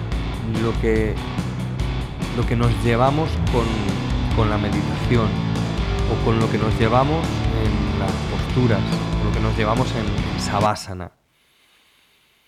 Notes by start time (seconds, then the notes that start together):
Already playing: E3
0.11 B0 B1 F#2 B2, kick, closed hi-hat
0.32 B0 B1 F#2, closed hi-hat
0.53 B0 B1 F#2 B2, snare, closed hi-hat
0.74 A1 B1 F#2, kick, closed hi-hat
0.95 B0 B1 F#2, kick, closed hi-hat
1.16 B0 B1 F#2 B2, closed hi-hat
1.37 B1 F#2, snare, closed hi-hat
1.58 B1 F#2, closed hi-hat
1.79 B0 B1 F#2 B2, kick, closed hi-hat
1.98 B0 B1 F#2, closed hi-hat
2.20 F#1 B1 F#2 B2, snare, closed hi-hat
2.41 B0 B1 F#2, kick, closed hi-hat
2.61 F#1 F#2 C#3 F#3, kick, closed hi-hat
2.84 F#1 F#2 C#3 F#3, closed hi-hat
3.05 A1 A2 E3 A3, snare
3.26 A2 E3, mid tom
3.37 floor tom
3.47 B0 B1 F#2 B2, kick, crash
3.68 B0, crash
3.89 B0, snare, crash
4.10 E1, kick, crash
4.31 D1 D2 A2 D3, kick, crash
4.52 D1, crash
4.73 D2, snare, crash
4.94 A1 A2 E3 A3, crash
5.04 kick
5.13 A1, kick, crash
5.36 A1, crash
5.55 A1, snare, crash
5.77 G1 G2 D3 G3, kick, crash
5.99 G1, kick, crash
6.19 G1, crash
6.40 G2, snare, crash
6.60 B1 G2 D3 G3, crash
6.71 kick
6.80 D1 D2 A2 D3, kick, crash
7.02 D1, crash
7.23 D1, snare, crash
7.44 D1, kick, crash
7.64 D1 D2 A2 D3, kick, crash
7.83 D1, crash
8.05 D2, snare, crash
8.25 F#1 D3
8.29 D2 A2, crash
8.39 kick
8.48 A1 A2 E3 A3, kick, crash
8.69 A1, crash
8.90 A1, snare, crash
9.13 A1, kick, crash
9.33 A1 A2 E3 A3, kick, crash
9.55 A1, crash
9.75 A1, snare, crash
9.95 C#1 A2 E3 A3, crash
10.08 kick
10.16 B0 B1 F#2 B2, kick, crash
10.38 B0, crash
10.59 B0, snare, crash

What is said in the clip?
lo, que, lo que nos llevamos con, con la meditación o con lo que nos llevamos en las posturas o lo que nos llevamos en, en Savasana.